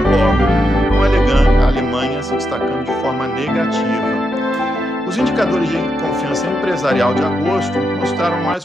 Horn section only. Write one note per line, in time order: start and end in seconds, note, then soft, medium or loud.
0.05 0.86 B3 medium
0.05 0.47 D4 medium
0.05 0.47 G4 loud
0.47 0.90 D4 medium
0.47 0.90 A4 loud
0.90 1.32 D4 medium
0.90 1.32 G4 medium
0.90 1.30 B4 medium
1.33 1.73 D4 medium
1.33 1.73 G4 medium
1.33 1.65 B4 medium
3.04 3.44 B3 medium
3.04 3.44 E4 soft
3.04 3.44 G4 medium
3.47 4.29 C4 medium
3.47 4.29 E4 medium
3.47 4.32 A4 medium
4.33 5.15 E4 medium
4.33 5.14 A4 medium
4.33 5.02 C5 medium
8.19 8.54 D4 medium
8.19 8.54 A4 medium